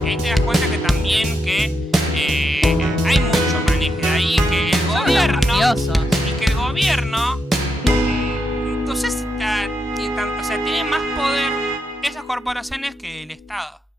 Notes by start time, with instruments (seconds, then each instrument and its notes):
Already playing: fm electric piano D#3 D#4 F#4 G#4 B4
0.19 fm bass D#2, closed hi-hat
0.37 kick
0.53 fm bass D#2, snare, closed hi-hat, tambourine
0.89 fm bass D#2, kick, closed hi-hat
1.24 fm bass D#2, closed hi-hat
1.58 fm bass C#2, closed hi-hat
1.93 fm bass D#2, snare, closed hi-hat, tambourine
2.28 fm bass D#2, closed hi-hat
2.62 fm bass E2, fm electric piano E3 D#4 E4 G#4 B4, kick, closed hi-hat
2.81 horn section F#3 F#4
2.98 fm bass E2, closed hi-hat
3.16 horn section G#3 G#4, kick
3.33 fm bass E2, horn section B3 B4, snare, closed hi-hat, tambourine
3.68 fm bass E2, kick, closed hi-hat
4.03 fm bass E2, horn section F#3 F#4, closed hi-hat
4.38 fm bass D#2, horn section G#3 G#4, kick, closed hi-hat
4.72 fm bass E2, snare, closed hi-hat, tambourine
5.06 fm bass C#2, fm electric piano C#3 C#4 F4 G#4 B4, closed hi-hat
5.42 kick, closed hi-hat
5.77 fm bass C#2, closed hi-hat
5.95 kick
6.12 fm bass C#2, snare, closed hi-hat, tambourine
6.47 fm bass C#2, kick, closed hi-hat
6.82 fm bass C#2, closed hi-hat
7.17 fm bass C#2, closed hi-hat
7.51 fm bass C#2, snare, closed hi-hat, tambourine
7.84 fm electric piano G#1 B3 D#4 G#4, fm bass G#1, horn section D#3 B3 G#4, kick, crash
7.89 fm electric piano B4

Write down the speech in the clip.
Y ahí te das cuenta que también que eh, hay mucho maneje de ahí, que el Son gobierno. mafiosos. Y que el gobierno, eh, no sé si está, o sea, tiene más poder esas corporaciones que el Estado.